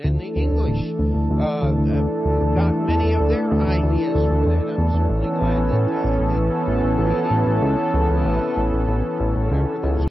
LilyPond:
<<
  \new Staff \with { instrumentName = "Analog synth pad" } { \time 4/4 \key a \mixolydian \tempo 4 = 95 <e a d' a'>1~ | <e a d' a'>1 | <e b cis' a'>1~ | <e b cis' a'>1 | }
  \new Staff \with { instrumentName = "Analog synth bass" } { \clef bass \time 4/4 \key a \mixolydian d,16 r16 d,16 d,16 d,,16 r16 d,16 d,16 d,16 r16 d,16 d,16 d,16 r16 d,16 d,16 | e,16 r16 e,16 e,16 d,16 r16 d,16 d,16 d,16 r16 d,16 d,16 e,16 r16 e,16 e,16 | a,,16 r16 a,,16 a,,16 a,16 r16 a,,16 a,,16 a,,16 r16 a,,16 a,,16 a,,16 r16 a,,16 a,,16 | cis,16 r16 cis,16 cis,16 a,,16 r16 a,,16 a,,16 a,,16 r16 a,,16 a,,16 cis,16 r16 cis,16 cis,16 | }
>>